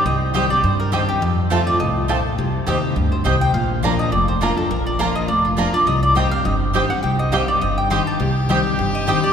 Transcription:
0.05 C2 C3 D#5
0.34 D#3 G3 C4 G4 D#5 G5
0.50 C4 G4 D5
0.64 G2 C5
0.80 A#4
0.92 D#3 G3 C4 G4 A4 D#5 G5
1.08 C4 G4
1.22 F2 A4
1.50 F3 A3 C4 F4 A4 C5 A5
1.67 D5
1.80 C2 A2 D#5
2.08 A#2 A3 C4 F4 A4 C5 A5
2.38 C2 C3
2.67 D#2 D#3 G3 C4 G4 D#5 G5
2.96 D2 G2
3.12 C5
3.24 C2 C3 C4 G4 D#5 G5
3.41 G5
3.54 A#1 A#2 F5
3.83 F3 A#3 D4 F4 A#4 D5 A#5
3.99 D#5
4.12 F1 F2 D5
4.28 C5
4.41 F3 A#3 D4 F4 A#4 D5 A#5
4.57 D4 F4 A4
4.71 A#1 A#2 A#4
4.87 D5
4.99 F3 A#3 D4 F4 A#4 D5 F5 A#5
5.15 D#5
5.28 F1 F2 D5
5.45 F4
5.57 F3 A#3 D4 F4 A#4 D5 A#5
5.73 D4 F4 D5
5.87 C2 C3 D#5
6.03 D5
6.15 D#3 G3 C4 G4 D#5 G5
6.31 C4 G4 F5
6.45 G1 G2 D#5
6.73 D#3 G3 C4 G4 D#5 G5
6.90 C4 G4 F#5
7.03 C2 C3 G5
7.19 D#5
7.32 D#3 G3 C4 G4 D#5 F5 G5
7.48 D5
7.61 G1 G2 D#5
7.78 G5
7.90 D#3 G3 C4 G4 D#5 G5 C6
8.07 A5
8.19 C2 C3 G4
8.49 D#3 G3 C4 G4 D#5 G5
8.78 G1 G2
8.95 D#5
9.07 D#3 G3 C4 G4 C5 D#5 G5
9.24 C4 G4 D5

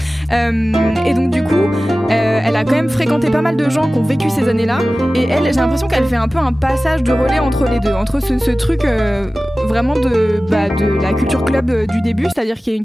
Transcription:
Already playing: D2
0.35 D#2
0.73 A3 C4 D#4 E4 F4 G4 E5
0.92 F2 F5
0.96 F4
1.32 D#4 D#5
1.49 G2 A3 C4 D4 D#4 F4 G4 D5
1.89 F4 F5
2.08 A2 D#4 D#5
2.48 D4 D5
2.65 A#2 C4 C5
3.06 A#3 A#4
3.22 C3
3.26 A3 A4
3.63 C3 C4
3.80 A2 D#3 D#4
4.20 G3 G4
4.38 G2 A3 A4
4.77 A3 A#3 C4 D#4 F4 G4 A#4
4.96 F2 C4 C5
5.37 D4 D5
5.52 C2
5.58 E4 E5
5.95 C4 C5
6.10 D2
6.68 C2 C5
7.06 A#3 C4 D4 E4 G4 E5
7.25 A#1
7.29 G5
7.66 F5
7.82 G1 E5
8.23 G4
8.40 A1 A#4
8.80 D5
8.97 A#1 E5
9.17 G1
9.36 E1 D5
9.55 C2 C5
9.95 B4
10.13 F2 A4
10.52 D#4
10.69 D2 A3 C4 D#4 F4 G4
11.29 D#2 D#5
11.86 F2 F5
12.25 F5

